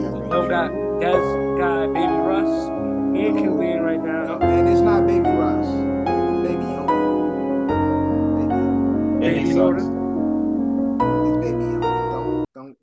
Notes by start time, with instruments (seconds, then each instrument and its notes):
Already playing: grand piano C2 G#3 D#4 C5 C6
0.12 grand piano D#4
0.31 grand piano G#3 D#5 D#6, french horn C4
0.53 grand piano F#3
0.74 grand piano D#4, french horn G#4
0.94 grand piano G#3
1.13 grand piano C#2 C#5 C#6
1.34 grand piano C#4
1.55 grand piano G#3
1.75 grand piano C#4
1.95 french horn E4, grand piano E4 G#5
2.02 grand piano F#5
2.08 grand piano G#4 G#5
2.17 grand piano D#4
2.36 grand piano E4
2.57 grand piano C#4
2.76 grand piano G#2, french horn C#4
2.98 grand piano C#4
3.16 grand piano G#3, french horn D#4
3.38 grand piano C#4
3.58 french horn E4, grand piano E4
3.79 grand piano D#4
4.00 grand piano E4
4.21 grand piano C#4
4.40 grand piano F1 F2 F4 F5, french horn F4
4.63 grand piano C#4
4.83 grand piano G#3
5.05 grand piano C#4
5.23 grand piano G#3 F#4 F#5, french horn D#4
5.48 grand piano F#3
5.66 grand piano G#3, french horn C#4
5.88 grand piano C#4
6.06 grand piano F2 G#4 G#5, french horn F4
6.28 grand piano G#3
6.48 grand piano F3
6.69 grand piano C#4
6.88 grand piano G#3 B4 B5, french horn D#4
7.09 grand piano F#3
7.30 grand piano G#3, french horn C#4
7.50 grand piano C#4
7.69 grand piano F#1 F#2 A#4 A#5, french horn D#4
7.90 grand piano C#4
8.11 grand piano A#3
8.32 grand piano C#4
8.50 grand piano A#3 F#4 F#5, french horn C#4
8.73 grand piano G#3
8.93 grand piano A#3, french horn D#4
9.15 grand piano C#4
9.34 grand piano C#3, french horn C#4
9.57 grand piano C#4
9.76 grand piano A#3, french horn F#4
9.97 grand piano C#4
10.17 grand piano A#3, french horn D#4
10.38 grand piano G#3
10.58 grand piano A#3, french horn C#4
10.78 grand piano C#4
11.00 grand piano B1 B4 B5, french horn D#4
11.21 grand piano D#4
11.41 grand piano B3, french horn F4
11.63 grand piano D#4
11.82 grand piano F#4 A#4 A#5, french horn F#4
12.05 grand piano F4
12.25 french horn D#4, grand piano F#4